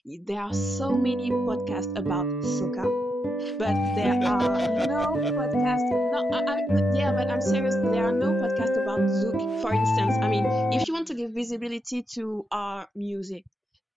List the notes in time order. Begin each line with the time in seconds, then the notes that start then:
0.50 G2
0.89 B3
1.30 B4
1.68 D4
2.06 D3
2.43 B3
2.83 B4
3.24 D4
3.65 G2 G5
4.04 B3 F#5
4.41 B4 E5
4.78 D4
5.15 D3 D5
5.23 E5
5.30 D5
5.53 B3 F#5
5.91 B4 E5
6.29 D4
6.68 G2 D5
7.07 C4
7.45 G3 C5
7.83 E4 B4
8.22 G3 C5
8.58 C4
8.97 G3
9.34 E4
9.71 A2 A5
10.08 C4 G5
10.44 C5 F#5
10.81 E4